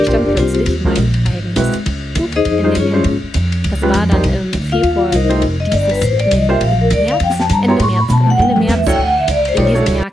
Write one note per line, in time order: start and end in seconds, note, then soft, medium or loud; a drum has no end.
0.00 0.36 D4 medium
0.00 0.36 G4 medium
0.00 0.36 A#4 medium
0.00 0.36 D5 medium
0.06 0.17 A#1 medium
0.06 0.51 A#3 medium
0.06 0.52 D4 medium
0.06 0.52 F4 medium
0.06 0.52 G4 soft
0.06 0.52 C5 medium
0.06 kick soft
0.06 ride medium
0.17 0.25 G1 medium
0.26 0.36 F1 medium
0.36 0.66 C2 medium
0.36 0.66 C4 medium
0.36 0.66 F4 medium
0.36 0.66 G4 medium
0.36 0.66 C5 medium
0.36 kick soft
0.36 hi-hat pedal medium
0.36 ride medium
0.54 ride soft
0.66 0.96 D#2 medium
0.66 kick soft
0.66 ride medium
0.84 0.96 G#3 medium
0.84 0.96 C#4 medium
0.84 0.96 F4 medium
0.84 0.96 F#4 medium
0.84 0.96 A#4 medium
0.84 kick medium
0.95 1.26 A#1 medium
0.95 kick soft
0.95 hi-hat pedal medium
0.95 ride medium
1.14 ride soft
1.26 1.55 G#1 medium
1.26 kick soft
1.26 ride medium
1.56 1.73 B1 medium
1.56 1.72 G#3 medium
1.56 1.72 C4 medium
1.56 1.72 E4 medium
1.56 1.73 F#4 medium
1.56 1.73 B4 medium
1.56 kick soft
1.56 hi-hat pedal medium
1.56 ride medium
1.73 muted upright bass stroke soft
1.73 ride soft
1.86 2.15 C#2 medium
1.86 kick soft
1.86 ride medium
2.15 2.44 D#2 medium
2.15 kick soft
2.15 hi-hat pedal soft
2.15 ride medium
2.32 2.74 G#4 medium
2.32 2.74 C5 medium
2.32 2.74 D#5 medium
2.32 ride soft
2.36 2.74 D#4 medium
2.45 2.74 F2 medium
2.45 kick soft
2.45 ride medium
2.64 2.74 G#3 medium
2.64 2.74 C#4 medium
2.64 2.74 D#4 medium
2.64 2.75 F4 medium
2.64 2.75 C5 medium
2.75 3.04 G2 medium
2.75 kick soft
2.75 hi-hat pedal medium
2.75 ride medium
2.79 3.05 C#4 medium
2.79 3.05 F4 medium
2.79 3.05 G#4 medium
2.79 3.05 C#5 medium
2.93 3.04 G#3 medium
2.93 3.04 D4 medium
2.93 3.04 E4 medium
2.93 3.04 F4 medium
2.93 3.04 C5 medium
3.04 3.21 G#2 medium
3.04 kick soft
3.04 ride medium
3.22 muted upright bass stroke soft
3.34 3.64 F2 medium
3.34 kick soft
3.34 hi-hat pedal medium
3.34 ride medium
3.52 ride soft
3.64 3.93 C#2 medium
3.64 kick soft
3.64 ride medium
3.82 3.93 G#3 medium
3.82 3.93 C#4 medium
3.82 3.94 F4 medium
3.82 3.94 G4 medium
3.82 3.94 B4 medium
3.94 4.23 F2 medium
3.94 kick soft
3.94 hi-hat pedal medium
3.94 ride medium
4.11 4.23 A#3 medium
4.11 4.23 D4 medium
4.11 4.23 D#4 medium
4.11 4.23 G4 medium
4.11 4.24 C5 medium
4.11 kick medium
4.11 ride soft
4.24 4.40 C2 medium
4.24 kick soft
4.24 ride medium
4.41 muted upright bass stroke soft
4.53 4.82 D2 medium
4.53 kick soft
4.53 hi-hat pedal medium
4.53 ride medium
4.72 5.11 F4 medium
4.72 5.11 F5 loud
4.83 5.11 D#2 medium
4.83 kick soft
4.83 ride medium
5.12 5.41 C2 medium
5.12 5.42 D#4 medium
5.12 5.42 A#4 medium
5.12 5.42 C5 medium
5.12 5.42 D#5 medium
5.12 kick soft
5.12 hi-hat pedal medium
5.12 ride medium
5.29 5.41 A3 medium
5.29 5.41 D#4 medium
5.29 5.41 F4 medium
5.29 5.41 G4 medium
5.29 5.41 C5 medium
5.29 ride soft
5.42 5.71 F1 medium
5.42 kick soft
5.42 ride medium
5.60 5.72 D#5 medium
5.72 6.01 G1 medium
5.72 5.90 D5 medium
5.72 kick soft
5.72 hi-hat pedal medium
5.72 ride medium
5.89 6.02 B4 medium
5.89 ride soft
6.01 6.31 A1 medium
6.01 6.20 C5 medium
6.01 kick soft
6.01 ride medium
6.19 6.31 D5 medium
6.19 ride soft
6.31 6.60 C2 medium
6.31 6.50 D#5 medium
6.31 kick soft
6.31 hi-hat pedal medium
6.31 ride medium
6.49 6.60 A#3 medium
6.49 6.60 D4 medium
6.49 6.60 F4 medium
6.49 6.61 G4 medium
6.49 6.60 C5 medium
6.49 6.61 E5 medium
6.61 6.90 A#1 medium
6.61 6.80 F5 medium
6.61 kick soft
6.61 ride medium
6.81 6.92 A#4 medium
6.90 7.19 D2 medium
6.90 7.10 D5 medium
6.90 kick soft
6.90 hi-hat pedal medium
6.90 ride medium
7.08 7.22 F5 loud
7.08 ride soft
7.20 7.49 F2 medium
7.20 7.40 G5 medium
7.20 kick soft
7.20 ride medium
7.30 snare soft
7.40 7.51 A5 medium
7.40 snare soft
7.49 7.79 G2 medium
7.49 7.69 A#5 medium
7.49 kick soft
7.49 hi-hat pedal medium
7.49 ride medium
7.68 7.79 B3 medium
7.68 7.79 E4 medium
7.68 7.79 F#4 medium
7.68 7.79 G4 medium
7.68 7.79 C#5 medium
7.68 7.81 C6 medium
7.79 8.08 A2 medium
7.79 7.99 C#6 loud
7.79 kick soft
7.79 ride medium
8.00 8.11 B5 medium
8.08 8.38 B2 loud
8.08 hi-hat pedal medium
8.08 high tom soft
8.13 8.29 A5 medium
8.27 8.41 F#5 loud
8.27 high tom medium
8.38 8.67 G2 medium
8.38 8.58 G5 loud
8.38 high tom medium
8.56 mid tom medium
8.61 8.71 B4 medium
8.67 8.97 E2 medium
8.67 snare medium
8.67 hi-hat pedal medium
8.73 8.88 E5 medium
8.86 8.98 D4 medium
8.86 8.98 E4 medium
8.86 8.98 F#4 medium
8.86 8.98 A4 medium
8.86 8.98 C#5 medium
8.86 9.00 G5 loud
8.86 kick medium
8.86 crash medium
8.98 9.27 D2 medium
8.98 9.17 F#5 medium
9.18 9.29 E5 medium
9.28 9.56 C#2 medium
9.28 9.47 D5 medium
9.28 kick soft
9.28 hi-hat pedal medium
9.28 ride medium
9.45 9.59 C5 medium
9.45 ride soft
9.57 9.86 B1 medium
9.57 9.74 D#4 medium
9.57 9.74 F4 medium
9.57 9.74 G4 medium
9.57 9.74 A#4 medium
9.57 9.70 C#5 medium
9.57 9.74 D5 medium
9.57 kick soft
9.57 ride medium
9.75 10.02 D4 medium
9.75 10.02 E4 medium
9.75 10.02 F#4 medium
9.75 10.02 A4 medium
9.75 10.02 C#5 medium
9.86 10.03 C#2 medium
9.86 kick soft
9.86 hi-hat pedal medium
9.86 ride medium